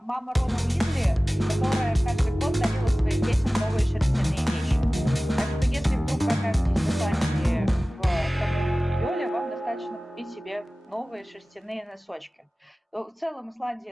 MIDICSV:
0, 0, Header, 1, 5, 480
1, 0, Start_track
1, 0, Tempo, 458015
1, 370, Time_signature, 4, 2, 24, 8
1, 14501, End_track
2, 0, Start_track
2, 0, Title_t, "Analog synth pad"
2, 0, Program_c, 0, 89
2, 369, Note_on_c, 0, 63, 75
2, 369, Note_on_c, 0, 68, 79
2, 370, Note_on_c, 0, 65, 64
2, 4171, Note_off_c, 0, 63, 0
2, 4171, Note_off_c, 0, 65, 0
2, 4171, Note_off_c, 0, 68, 0
2, 4208, Note_on_c, 0, 60, 73
2, 4209, Note_on_c, 0, 75, 81
2, 4210, Note_on_c, 0, 67, 64
2, 4210, Note_on_c, 0, 70, 68
2, 6110, Note_off_c, 0, 60, 0
2, 6110, Note_off_c, 0, 70, 0
2, 6110, Note_off_c, 0, 75, 0
2, 6129, Note_on_c, 0, 63, 77
2, 6131, Note_on_c, 0, 74, 81
2, 8011, Note_off_c, 0, 67, 0
2, 8030, Note_off_c, 0, 63, 0
2, 8031, Note_off_c, 0, 74, 0
2, 8048, Note_on_c, 0, 80, 81
2, 8049, Note_on_c, 0, 72, 70
2, 8049, Note_on_c, 0, 75, 67
2, 8050, Note_on_c, 0, 65, 75
2, 11884, Note_off_c, 0, 72, 0
2, 11884, Note_off_c, 0, 80, 0
2, 11885, Note_off_c, 0, 65, 0
2, 11885, Note_off_c, 0, 75, 0
2, 14501, End_track
3, 0, Start_track
3, 0, Title_t, "Tonewheel organ"
3, 0, Program_c, 1, 16
3, 4207, Note_on_c, 1, 48, 76
3, 4438, Note_off_c, 1, 48, 0
3, 4447, Note_on_c, 1, 51, 74
3, 4517, Note_off_c, 1, 51, 0
3, 4686, Note_on_c, 1, 53, 75
3, 4757, Note_off_c, 1, 53, 0
3, 5058, Note_on_c, 1, 58, 71
3, 5157, Note_off_c, 1, 58, 0
3, 5166, Note_on_c, 1, 53, 80
3, 5293, Note_off_c, 1, 53, 0
3, 5298, Note_on_c, 1, 48, 97
3, 5394, Note_off_c, 1, 48, 0
3, 6129, Note_on_c, 1, 55, 77
3, 6254, Note_off_c, 1, 55, 0
3, 6366, Note_on_c, 1, 50, 71
3, 6436, Note_off_c, 1, 50, 0
3, 6500, Note_on_c, 1, 62, 101
3, 6595, Note_off_c, 1, 62, 0
3, 6607, Note_on_c, 1, 50, 94
3, 6677, Note_off_c, 1, 50, 0
3, 7087, Note_on_c, 1, 51, 86
3, 7214, Note_off_c, 1, 51, 0
3, 7566, Note_on_c, 1, 50, 83
3, 7797, Note_off_c, 1, 50, 0
3, 7806, Note_on_c, 1, 58, 105
3, 7927, Note_off_c, 1, 58, 0
3, 7938, Note_on_c, 1, 55, 102
3, 8037, Note_off_c, 1, 55, 0
3, 8046, Note_on_c, 1, 53, 87
3, 8190, Note_off_c, 1, 53, 0
3, 8419, Note_on_c, 1, 53, 91
3, 8545, Note_off_c, 1, 53, 0
3, 14501, End_track
4, 0, Start_track
4, 0, Title_t, "Picked electric bass"
4, 0, Program_c, 2, 34
4, 372, Note_on_c, 2, 29, 85
4, 1046, Note_off_c, 2, 29, 0
4, 1092, Note_on_c, 2, 31, 83
4, 2247, Note_off_c, 2, 31, 0
4, 2294, Note_on_c, 2, 29, 90
4, 2610, Note_off_c, 2, 29, 0
4, 2660, Note_on_c, 2, 32, 82
4, 2965, Note_off_c, 2, 32, 0
4, 3008, Note_on_c, 2, 31, 83
4, 4165, Note_off_c, 2, 31, 0
4, 4202, Note_on_c, 2, 36, 87
4, 4524, Note_off_c, 2, 36, 0
4, 4582, Note_on_c, 2, 39, 85
4, 4886, Note_off_c, 2, 39, 0
4, 4932, Note_on_c, 2, 38, 84
4, 6086, Note_off_c, 2, 38, 0
4, 6132, Note_on_c, 2, 39, 96
4, 6449, Note_off_c, 2, 39, 0
4, 6502, Note_on_c, 2, 43, 89
4, 6805, Note_off_c, 2, 43, 0
4, 6853, Note_on_c, 2, 41, 86
4, 7452, Note_off_c, 2, 41, 0
4, 7458, Note_on_c, 2, 39, 96
4, 7764, Note_off_c, 2, 39, 0
4, 7805, Note_on_c, 2, 34, 100
4, 7992, Note_off_c, 2, 34, 0
4, 8048, Note_on_c, 2, 29, 91
4, 8191, Note_off_c, 2, 29, 0
4, 8419, Note_on_c, 2, 29, 98
4, 9446, Note_off_c, 2, 29, 0
4, 14501, End_track
5, 0, Start_track
5, 0, Title_t, "Drums"
5, 369, Note_on_c, 9, 42, 79
5, 371, Note_on_c, 9, 36, 94
5, 474, Note_off_c, 9, 42, 0
5, 476, Note_off_c, 9, 36, 0
5, 501, Note_on_c, 9, 38, 45
5, 606, Note_off_c, 9, 38, 0
5, 608, Note_on_c, 9, 42, 57
5, 713, Note_off_c, 9, 42, 0
5, 731, Note_on_c, 9, 42, 39
5, 836, Note_off_c, 9, 42, 0
5, 845, Note_on_c, 9, 38, 115
5, 845, Note_on_c, 9, 46, 78
5, 849, Note_on_c, 9, 39, 100
5, 950, Note_off_c, 9, 38, 0
5, 950, Note_off_c, 9, 46, 0
5, 954, Note_off_c, 9, 39, 0
5, 1083, Note_on_c, 9, 42, 61
5, 1093, Note_on_c, 9, 36, 85
5, 1188, Note_off_c, 9, 42, 0
5, 1198, Note_off_c, 9, 36, 0
5, 1218, Note_on_c, 9, 36, 91
5, 1322, Note_off_c, 9, 36, 0
5, 1334, Note_on_c, 9, 42, 83
5, 1439, Note_off_c, 9, 42, 0
5, 1466, Note_on_c, 9, 38, 41
5, 1571, Note_off_c, 9, 38, 0
5, 1572, Note_on_c, 9, 42, 58
5, 1677, Note_off_c, 9, 42, 0
5, 1706, Note_on_c, 9, 38, 37
5, 1810, Note_on_c, 9, 39, 98
5, 1811, Note_off_c, 9, 38, 0
5, 1813, Note_on_c, 9, 38, 109
5, 1816, Note_on_c, 9, 42, 82
5, 1914, Note_off_c, 9, 39, 0
5, 1918, Note_off_c, 9, 38, 0
5, 1920, Note_off_c, 9, 42, 0
5, 2046, Note_on_c, 9, 36, 82
5, 2051, Note_on_c, 9, 42, 66
5, 2151, Note_off_c, 9, 36, 0
5, 2155, Note_off_c, 9, 42, 0
5, 2181, Note_on_c, 9, 42, 44
5, 2286, Note_off_c, 9, 42, 0
5, 2289, Note_on_c, 9, 42, 73
5, 2294, Note_on_c, 9, 36, 103
5, 2394, Note_off_c, 9, 42, 0
5, 2399, Note_off_c, 9, 36, 0
5, 2524, Note_on_c, 9, 42, 70
5, 2629, Note_off_c, 9, 42, 0
5, 2661, Note_on_c, 9, 42, 42
5, 2766, Note_off_c, 9, 42, 0
5, 2769, Note_on_c, 9, 42, 88
5, 2770, Note_on_c, 9, 38, 122
5, 2771, Note_on_c, 9, 39, 100
5, 2874, Note_off_c, 9, 42, 0
5, 2875, Note_off_c, 9, 38, 0
5, 2875, Note_off_c, 9, 39, 0
5, 3008, Note_on_c, 9, 36, 82
5, 3018, Note_on_c, 9, 42, 60
5, 3113, Note_off_c, 9, 36, 0
5, 3122, Note_off_c, 9, 42, 0
5, 3135, Note_on_c, 9, 36, 96
5, 3239, Note_off_c, 9, 36, 0
5, 3256, Note_on_c, 9, 42, 80
5, 3361, Note_off_c, 9, 42, 0
5, 3377, Note_on_c, 9, 38, 57
5, 3482, Note_off_c, 9, 38, 0
5, 3486, Note_on_c, 9, 36, 95
5, 3490, Note_on_c, 9, 42, 69
5, 3591, Note_off_c, 9, 36, 0
5, 3594, Note_off_c, 9, 42, 0
5, 3623, Note_on_c, 9, 38, 49
5, 3728, Note_off_c, 9, 38, 0
5, 3728, Note_on_c, 9, 42, 80
5, 3729, Note_on_c, 9, 39, 101
5, 3733, Note_on_c, 9, 38, 109
5, 3833, Note_off_c, 9, 42, 0
5, 3834, Note_off_c, 9, 39, 0
5, 3838, Note_off_c, 9, 38, 0
5, 3865, Note_on_c, 9, 38, 36
5, 3969, Note_on_c, 9, 36, 84
5, 3969, Note_on_c, 9, 42, 68
5, 3970, Note_off_c, 9, 38, 0
5, 4073, Note_off_c, 9, 36, 0
5, 4074, Note_off_c, 9, 42, 0
5, 4203, Note_on_c, 9, 36, 101
5, 4214, Note_on_c, 9, 42, 90
5, 4308, Note_off_c, 9, 36, 0
5, 4319, Note_off_c, 9, 42, 0
5, 4337, Note_on_c, 9, 38, 49
5, 4442, Note_off_c, 9, 38, 0
5, 4446, Note_on_c, 9, 42, 63
5, 4551, Note_off_c, 9, 42, 0
5, 4579, Note_on_c, 9, 42, 45
5, 4684, Note_off_c, 9, 42, 0
5, 4688, Note_on_c, 9, 39, 112
5, 4689, Note_on_c, 9, 46, 68
5, 4692, Note_on_c, 9, 38, 108
5, 4793, Note_off_c, 9, 39, 0
5, 4794, Note_off_c, 9, 46, 0
5, 4797, Note_off_c, 9, 38, 0
5, 4932, Note_on_c, 9, 42, 70
5, 4933, Note_on_c, 9, 36, 93
5, 5037, Note_off_c, 9, 42, 0
5, 5038, Note_off_c, 9, 36, 0
5, 5063, Note_on_c, 9, 36, 84
5, 5168, Note_off_c, 9, 36, 0
5, 5168, Note_on_c, 9, 42, 76
5, 5273, Note_off_c, 9, 42, 0
5, 5304, Note_on_c, 9, 38, 45
5, 5403, Note_on_c, 9, 42, 68
5, 5409, Note_off_c, 9, 38, 0
5, 5508, Note_off_c, 9, 42, 0
5, 5544, Note_on_c, 9, 38, 41
5, 5641, Note_off_c, 9, 38, 0
5, 5641, Note_on_c, 9, 38, 122
5, 5649, Note_on_c, 9, 39, 104
5, 5649, Note_on_c, 9, 42, 81
5, 5745, Note_off_c, 9, 38, 0
5, 5754, Note_off_c, 9, 39, 0
5, 5754, Note_off_c, 9, 42, 0
5, 5888, Note_on_c, 9, 42, 69
5, 5891, Note_on_c, 9, 36, 88
5, 5992, Note_off_c, 9, 42, 0
5, 5996, Note_off_c, 9, 36, 0
5, 6017, Note_on_c, 9, 42, 46
5, 6122, Note_off_c, 9, 42, 0
5, 6123, Note_on_c, 9, 42, 83
5, 6133, Note_on_c, 9, 36, 106
5, 6228, Note_off_c, 9, 42, 0
5, 6238, Note_off_c, 9, 36, 0
5, 6372, Note_on_c, 9, 42, 68
5, 6476, Note_off_c, 9, 42, 0
5, 6499, Note_on_c, 9, 42, 43
5, 6604, Note_off_c, 9, 42, 0
5, 6606, Note_on_c, 9, 38, 112
5, 6608, Note_on_c, 9, 39, 104
5, 6611, Note_on_c, 9, 42, 77
5, 6710, Note_off_c, 9, 38, 0
5, 6713, Note_off_c, 9, 39, 0
5, 6715, Note_off_c, 9, 42, 0
5, 6852, Note_on_c, 9, 42, 69
5, 6854, Note_on_c, 9, 36, 88
5, 6957, Note_off_c, 9, 42, 0
5, 6959, Note_off_c, 9, 36, 0
5, 6972, Note_on_c, 9, 36, 94
5, 7077, Note_off_c, 9, 36, 0
5, 7084, Note_on_c, 9, 38, 104
5, 7087, Note_on_c, 9, 46, 68
5, 7189, Note_off_c, 9, 38, 0
5, 7191, Note_off_c, 9, 46, 0
5, 7219, Note_on_c, 9, 38, 103
5, 7221, Note_on_c, 9, 46, 65
5, 7324, Note_off_c, 9, 38, 0
5, 7326, Note_off_c, 9, 46, 0
5, 7333, Note_on_c, 9, 42, 71
5, 7438, Note_off_c, 9, 42, 0
5, 7466, Note_on_c, 9, 38, 46
5, 7563, Note_off_c, 9, 38, 0
5, 7563, Note_on_c, 9, 38, 109
5, 7564, Note_on_c, 9, 42, 95
5, 7568, Note_on_c, 9, 39, 106
5, 7667, Note_off_c, 9, 38, 0
5, 7669, Note_off_c, 9, 42, 0
5, 7673, Note_off_c, 9, 39, 0
5, 7699, Note_on_c, 9, 38, 37
5, 7804, Note_off_c, 9, 38, 0
5, 7806, Note_on_c, 9, 36, 96
5, 7807, Note_on_c, 9, 42, 67
5, 7911, Note_off_c, 9, 36, 0
5, 7912, Note_off_c, 9, 42, 0
5, 8046, Note_on_c, 9, 38, 85
5, 8048, Note_on_c, 9, 36, 109
5, 8151, Note_off_c, 9, 38, 0
5, 8153, Note_off_c, 9, 36, 0
5, 8417, Note_on_c, 9, 49, 83
5, 8420, Note_on_c, 9, 36, 118
5, 8522, Note_off_c, 9, 49, 0
5, 8525, Note_off_c, 9, 36, 0
5, 14501, End_track
0, 0, End_of_file